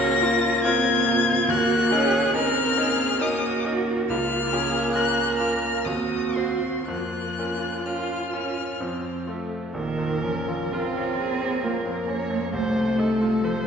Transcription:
Already playing: grand piano C#2 A#3 F4 A#4, viola C#4, cello F#4, violin A#6
0.21 grand piano A#3 F4 A#4, cello F4
0.64 grand piano A#3 F4 A#4, viola C4, cello F4, violin G#6
1.07 grand piano A#3 F4 A#4
1.48 grand piano D#2, viola A#3, cello F#4, violin F#6
1.91 grand piano C#4 D#4 A#4, viola C#4, cello G#4
2.34 viola C4, grand piano C#4 D#4 A#4, cello A#4, violin F6
2.77 grand piano C#4 D#4 A#4, cello G#4
3.21 viola A#3, grand piano C#4 D#4 A#4, cello F#4, violin D#6
3.65 grand piano C#4 D#4 A#4
4.09 grand piano C#2, viola A#3, cello F4, violin F6
4.53 grand piano C#4 F4 A#4, cello G#4
4.94 grand piano C#4 F4 A#4, cello A#4, violin F#6
5.38 grand piano C#4 F4 A#4, violin F6
5.85 grand piano D#2, viola C4, cello F#4, violin D#6
6.36 grand piano C4 F#4 C5, violin C6
6.88 grand piano F2, viola A#3, cello F4, violin F#6
7.39 grand piano C#4 F4 A#4
7.86 grand piano C#4 F4 A#4, viola F4, violin F6
8.33 grand piano C#4 F4 A#4, viola C#4
8.80 grand piano F2, viola C4
9.27 viola A3, grand piano C4 F4 A4
9.74 grand piano A#1, cello D#3, viola A#4, violin A#4
9.98 grand piano F2
10.23 cello F3, grand piano C#4
10.48 grand piano F4
10.73 cello C4, viola F4, grand piano A#4
10.96 grand piano C#5
11.18 viola G#4, grand piano A#4
11.41 grand piano C#5
11.64 cello A#3, grand piano F4, viola A#4
11.86 grand piano F2
12.08 grand piano C#4, viola C#5
12.30 grand piano F2
12.53 grand piano C2, cello A3, violin A4, viola C5
12.76 grand piano C3
12.98 grand piano D#4, viola A4
13.21 grand piano F4
13.44 cello F3, grand piano A4, viola C5

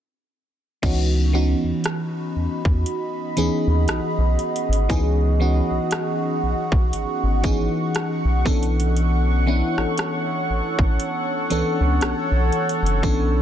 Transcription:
0.82 analog synth bass C#2, fm electric piano E3 B3 C#4 D#4 F#4, ambient pad F#4 D#5 F#5 B5, kick, closed hi-hat, crash
1.33 fm electric piano E3 B3 C#4 D#4 F#4
1.64 analog synth bass E2
1.84 cross-stick, closed hi-hat
2.36 analog synth bass E2
2.65 analog synth bass E2, kick
2.86 closed hi-hat
3.37 analog synth bass D#2, fm electric piano E3 B3 C#4 D#4 G#4, closed hi-hat
3.67 analog synth bass D#2
3.88 analog synth bass B1, cross-stick, closed hi-hat
4.18 analog synth bass B1
4.39 closed hi-hat
4.56 closed hi-hat
4.69 analog synth bass G#1, closed hi-hat
4.89 analog synth bass C#2, fm electric piano E3 B3 C#4 D#4 G#4, ambient pad C#6, kick, closed hi-hat
5.40 fm electric piano E3 B3 C#4 D#4 F#4
5.71 analog synth bass B1
5.91 cross-stick, closed hi-hat
6.43 analog synth bass B1
6.72 analog synth bass B1, kick
6.93 analog synth bass G#1, closed hi-hat
7.23 analog synth bass G#1
7.43 fm electric piano E3 B3 C#4 D#4 G#4, kick, closed hi-hat
7.95 cross-stick, closed hi-hat
8.25 analog synth bass B1
8.45 analog synth bass B1, fm electric piano E3 B3 C#4 D4 A4, ambient pad A4 C#5, kick, closed hi-hat
8.63 closed hi-hat
8.80 closed hi-hat
8.96 closed hi-hat
9.46 fm electric piano E3 B3 C#4 D4 E4
9.77 analog synth bass A1, cross-stick
9.97 cross-stick, closed hi-hat
10.50 analog synth bass A1
10.79 analog synth bass A1, kick
11.00 closed hi-hat
11.50 analog synth bass C#2, fm electric piano E3 B3 C#4 D4 A4, closed hi-hat
11.80 analog synth bass C#2
12.01 analog synth bass B1, cross-stick, closed hi-hat
12.31 analog synth bass B1
12.52 ambient pad B5, closed hi-hat
12.69 closed hi-hat
12.82 analog synth bass F#1
12.86 closed hi-hat
13.03 analog synth bass B1, fm electric piano E3 B3 C#4 D4 A4, kick, closed hi-hat

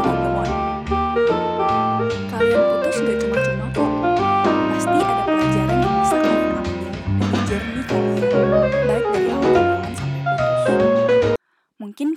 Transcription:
Already playing: grand piano G3 C4 F4 A#4
0.03 upright bass C2, grand piano F3 A#3 D#4 A4, alto saxophone F4, ride
0.44 upright bass D2, hi-hat pedal, ride
0.49 alto saxophone G4
0.85 upright bass D#2, ride
0.91 alto saxophone G4
1.16 alto saxophone A#4
1.27 upright bass F2, grand piano F3 A#3 D#4 A4, ride
1.31 alto saxophone A4
1.59 alto saxophone G4
1.68 upright bass A2, ride
2.00 alto saxophone A#4
2.10 upright bass G2, hi-hat pedal, ride
2.38 alto saxophone A#4, kick
2.51 upright bass F2, grand piano G3 C4 F4 A#4, alto saxophone D5, ride
2.82 alto saxophone C5
2.92 upright bass D2, alto saxophone A#4, hi-hat pedal, ride
3.20 ride
3.33 upright bass C2, alto saxophone C5, ride
3.75 upright bass A#1, grand piano A3 D4 G4 C5, ride
4.03 alto saxophone F4
4.16 upright bass G1, alto saxophone G4, hi-hat pedal, ride
4.44 grand piano G3 C4 F4 A#4, alto saxophone D#4, ride
4.58 upright bass A1
4.87 alto saxophone F4
5.00 upright bass A#1, alto saxophone G4, ride
5.27 alto saxophone D#4, muted upright bass stroke
5.41 upright bass C2, hi-hat pedal, ride
5.69 alto saxophone F4, ride
5.82 upright bass D2, alto saxophone G4, ride
6.10 alto saxophone D#4, muted upright bass stroke, ride
6.23 upright bass D#2, grand piano G3 C4 F4 A#4, snare, ride
6.52 kick
6.64 upright bass F2, hi-hat pedal, ride
6.93 kick, ride
7.06 upright bass G2
7.21 snare
7.33 snare
7.47 upright bass D#2, kick, crash
7.75 kick
7.88 upright bass A#1, grand piano G#3 C#4 F#4 A#4, hi-hat pedal, ride
8.17 ride
8.22 alto saxophone B4
8.30 upright bass C2, grand piano G#3 C#4 F#4 C#5, alto saxophone A#4, ride
8.43 alto saxophone C#5
8.53 alto saxophone D#5
8.63 alto saxophone C5
8.72 upright bass C#2, alto saxophone C#5, ride
8.83 alto saxophone B4
8.94 alto saxophone A#4
9.01 alto saxophone G#4, muted upright bass stroke
9.14 upright bass F2, alto saxophone F#4, hi-hat pedal, ride
9.26 upright bass D#2, alto saxophone A#3, snare
9.33 alto saxophone C#4
9.41 upright bass C#2, grand piano A#3 D#4 G#4 B4, alto saxophone F#4, snare, ride
9.55 upright bass F#2, alto saxophone F4, hi-hat pedal, ride
9.83 kick, ride
9.98 upright bass C#3, ride
10.26 alto saxophone F5
10.38 upright bass B2, alto saxophone D#5, hi-hat pedal, ride
10.65 grand piano G#3 C#4 F#4 A#4, alto saxophone C5, ride
10.79 upright bass A#2, alto saxophone C#5, ride
10.95 snare
11.08 alto saxophone B4, snare
11.21 upright bass G#2, grand piano A#3 D#4 G#4 B4, alto saxophone A#4, snare, ride

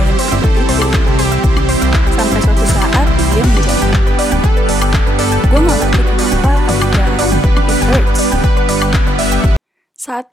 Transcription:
Already playing: analog synth bass C2, ambient pad E3 G3 C4 G4, supersaw synth G3 C4 E4 G4 C5, digital synth lead G4
0.07 synth pluck G4 G5, shaker
0.19 synth pluck C5 C6, open hi-hat
0.32 analog synth bass G1, synth pluck E5 E6, high conga, shaker
0.44 synth pluck E4 E5, digital synth lead A4, kick, shaker
0.57 synth pluck G4 G5, shaker
0.69 analog synth bass C2, synth pluck C5 C6, open hi-hat
0.82 synth pluck E5 E6, high woodblock, shaker
0.94 supersaw synth G3 E4 G4, synth pluck E4 E5, kick, clap, high conga, shaker
1.07 analog synth bass C2, synth pluck G4 G5, shaker
1.19 digital synth lead G4, synth pluck C5 C6, open hi-hat
1.32 synth pluck E5 E6, shaker
1.44 analog synth bass C2, supersaw synth G3 C4 E4 G4 C5, synth pluck E4 E5, kick, shaker
1.57 synth pluck G4 G5, mid tom, high conga, high woodblock, shaker
1.69 synth pluck C5 C6, open hi-hat
1.82 analog synth bass C2, synth pluck E5 E6, shaker
1.94 synth pluck E4, digital synth lead E4, kick, clap, shaker
2.07 synth pluck G4 G5, shaker
2.19 synth pluck C5 C6, open hi-hat
2.32 analog synth bass G1, synth pluck E5 E6, high conga, shaker
2.44 synth pluck E4, kick, swell, shaker
2.56 synth pluck G4 G5, open hi-hat, shaker
2.69 analog synth bass G1, supersaw synth G3 C4 E4 G4 C5, synth pluck E5 E6, kick, clap, open hi-hat, mid tom
2.82 synth pluck C6, high woodblock, shaker
2.94 synth pluck E4 E5, kick, clap, high conga, shaker
3.07 analog synth bass C2, synth pluck E5 E6, shaker
3.19 synth pluck E4 E5, open hi-hat
3.32 synth pluck E4 E5, mid tom, shaker
3.44 analog synth bass G1, ambient pad D3 G3 B3 D4, supersaw synth G3 B3 D4 G4 B4, digital synth lead G4, synth pluck G4 G5, synth texture F#5 F#6, kick, crash, shaker
3.57 synth pluck B4 B5, mid tom, high conga, high woodblock, shaker
3.69 synth pluck D5 D6, open hi-hat
3.82 analog synth bass G1, synth pluck G5 G6, shaker
3.94 synth pluck G4 G5, kick, clap, shaker
4.07 synth pluck B4 B5, shaker
4.19 synth pluck D5 D6, open hi-hat
4.32 analog synth bass D1, synth pluck G5 G6, high conga, shaker
4.44 synth pluck G4 G5, digital synth lead A4, kick, shaker
4.57 synth pluck B4 B5, shaker
4.69 analog synth bass G1, synth pluck D5 D6, open hi-hat
4.82 synth pluck G5 G6, high woodblock, shaker
4.94 supersaw synth G3 B3 D4 G4 B4, synth pluck G4, kick, clap, high conga, shaker
5.07 analog synth bass G1, synth pluck B4 B5, shaker
5.19 digital synth lead A4, synth pluck D5 D6, open hi-hat
5.32 synth pluck G5 G6, shaker
5.44 analog synth bass G1, supersaw synth G3 B3 D4 B4, synth pluck G4 G5, kick, shaker
5.57 synth pluck B4 B5, mid tom, high conga, high woodblock, shaker
5.69 synth pluck D5 D6, open hi-hat
5.82 analog synth bass G1, synth pluck G5 G6, shaker
5.94 digital synth lead F#4, synth pluck G4, kick, clap, shaker
6.07 synth pluck B4 B5, shaker
6.19 synth pluck D5 D6, open hi-hat
6.32 analog synth bass D1, synth pluck G5 G6, high conga, shaker
6.44 synth pluck G4 G5, kick, shaker
6.57 synth pluck B4 B5, shaker
6.69 analog synth bass G1, supersaw synth G3 B3 D4 B4, synth pluck D5 D6, open hi-hat, mid tom
6.82 synth pluck G5 G6, high woodblock, shaker
6.94 synth pluck G4, kick, clap, high conga, shaker
7.07 analog synth bass G1, synth pluck B4 B5, shaker
7.19 synth pluck D5 D6, open hi-hat
7.32 synth pluck G5 G6, mid tom, shaker
7.44 analog synth bass G1, supersaw synth G3 B3 D4 G4 B4, synth pluck G4 G5, digital synth lead B4, kick, shaker
7.57 synth pluck B4 B5, mid tom, high conga, high woodblock, shaker
7.69 synth pluck D5 D6, open hi-hat
7.82 analog synth bass G1, synth pluck G5 G6, shaker
7.94 synth pluck G4, kick, clap, shaker
8.07 synth pluck B4 B5, shaker
8.19 synth pluck D5 D6, open hi-hat
8.32 analog synth bass D1, synth pluck G5 G6, high conga, shaker
8.44 synth pluck G4 G5, digital synth lead B4, kick, shaker
8.57 synth pluck B4 B5, shaker
8.69 analog synth bass G1, synth pluck D5 D6, open hi-hat
8.82 synth pluck G5 G6, high woodblock, shaker
8.94 supersaw synth G3 B3 D4 G4 B4, synth pluck G4, kick, clap, high conga, shaker
9.07 analog synth bass G1, synth pluck B4 B5, shaker
9.19 synth pluck D5 D6, digital synth lead E5, open hi-hat
9.32 synth pluck G5 G6, shaker
9.44 analog synth bass G1, supersaw synth D4 G4 B4, synth pluck G4, kick, shaker

